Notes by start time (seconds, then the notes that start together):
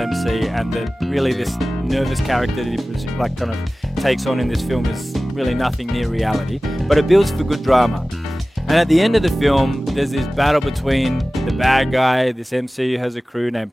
Already playing: C3 F3 A#3 D#4 F4 F5
0.11 F2, muted clean electric guitar stroke, hi-hat pedal, ride
0.28 D#4 F4 C5, kick, snare, ride
0.42 A#1, snare, ride
0.57 muted clean electric guitar stroke, kick
0.72 A#2 G#3 D#4 F4 C5, hi-hat pedal, ride
0.87 muted slap bass stroke, muted clean electric guitar stroke, kick
1.00 F2, high tom
1.16 muted clean electric guitar stroke, snare
1.30 G2, muted clean electric guitar stroke, hi-hat pedal
1.46 A#1, muted clean electric guitar stroke, snare
1.60 A#1 C3 F3 G#3 A#3 D#4 F4 G#4 C5, snare
1.89 G1, muted clean electric guitar stroke, snare, hi-hat pedal
2.05 F1 D#4 F4 C5, snare
2.18 F1 C3 F3 G#3 A#3 D#4 G4 G#4 A#4, kick, crash
2.35 muted clean electric guitar stroke, ride
2.48 F1 G#3 D#4 G4 A#4, hi-hat pedal
2.64 muted clean electric guitar stroke, ride
2.77 snare, hi-hat pedal, ride
2.94 F1, muted clean electric guitar stroke, ride
3.07 G#3 D#4 G4 A#4, hi-hat pedal
3.22 muted clean electric guitar stroke, snare, ride
3.36 F2, muted clean electric guitar stroke, hi-hat pedal, ride
3.52 G#3 D#4 G4 A#4, snare, ride
3.67 muted slap bass stroke, kick, hi-hat pedal
3.82 F1, ride
3.97 C2 G#3 D#4 G4 A#4, snare, hi-hat pedal, ride
4.11 muted clean electric guitar stroke, ride
4.25 C3 F3 G#3 A#3 D#4 G4 G#4 A#4, hi-hat pedal
4.41 F1, muted clean electric guitar stroke, ride
4.55 C3 F3 A#3 D#4 G4, kick, hi-hat pedal, ride
4.71 F1, muted clean electric guitar stroke, ride
4.84 F1 G#3 D#4 G4 A#4, kick, hi-hat pedal
5.01 muted slap bass stroke, muted clean electric guitar stroke, ride
5.14 C2, snare, hi-hat pedal, ride
5.30 muted clean electric guitar stroke, ride
5.43 F1 G#3 D#4 G4 A#4, hi-hat pedal
5.60 muted clean electric guitar stroke, ride
5.73 muted clean electric guitar stroke, kick, hi-hat pedal, ride
5.89 F1 G#3 D#4 G4 A#4, ride
6.02 muted clean electric guitar stroke, kick, hi-hat pedal
6.19 kick, ride
6.32 G#3 D#4 G4 A#4, snare, hi-hat pedal, ride
6.48 muted clean electric guitar stroke, ride
6.63 F1 C3 F3 G#3 A#3 D#4 G4 A#4, hi-hat pedal
6.78 F1, muted clean electric guitar stroke, snare, ride
6.92 E1 B2 E3 G3 A3 D4 F#4 G4 A4, kick, hi-hat pedal, ride
7.07 muted clean electric guitar stroke, ride
7.21 E1 G3 D4 F#4 A4, hi-hat pedal
7.37 muted clean electric guitar stroke, ride
7.52 snare, hi-hat pedal, ride
7.66 E1, muted clean electric guitar stroke, ride
7.80 G3 D4 F#4 A4, snare, hi-hat pedal
7.96 muted clean electric guitar stroke, ride
8.10 E2, muted clean electric guitar stroke, hi-hat pedal, ride
8.24 G3 D4 F#4 A4, snare, ride
8.40 muted slap bass stroke, kick, hi-hat pedal
8.55 E1, ride
8.68 B1 G3 D4 F#4 A4, snare, hi-hat pedal, ride
8.84 muted clean electric guitar stroke, ride
8.98 B2 E3 G3 A3 D4 E4 F#4 A4, hi-hat pedal
9.14 E1, muted clean electric guitar stroke, snare, ride
9.27 B2 E3 A3 D4 G4, kick, hi-hat pedal, ride
9.43 E1, muted clean electric guitar stroke, ride
9.57 E1 G3 D4 F#4 A4, kick, hi-hat pedal
9.73 muted clean electric guitar stroke, ride
9.86 B1, snare, hi-hat pedal, ride
10.02 muted clean electric guitar stroke, ride
10.16 E1 G3 D4 F#4 A4, snare, hi-hat pedal
10.32 muted clean electric guitar stroke, snare, ride
10.45 muted clean electric guitar stroke, kick, hi-hat pedal, ride
10.62 E1 G3 D4 F#4 A4, ride
10.75 muted clean electric guitar stroke, kick, hi-hat pedal
10.91 kick, ride
11.04 G3 D4 F#4 A4 D5, hi-hat pedal, high tom
11.20 muted clean electric guitar stroke, kick
11.34 E1 B2 E3 G3 A3 D4 F#4 G4 A4, snare, hi-hat pedal
11.50 D2, muted clean electric guitar stroke, kick
11.63 F1 C3 F3 G#3 A#3 D#4 G4 A#4, kick, floor tom, ride bell
11.67 D#4 G4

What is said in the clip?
MC, and that really this nervous character that he like kind of takes on in this film is really nothing near reality. But it builds for good drama. And at the end of the film, there's this battle between the bad guy, this MC who has a crew named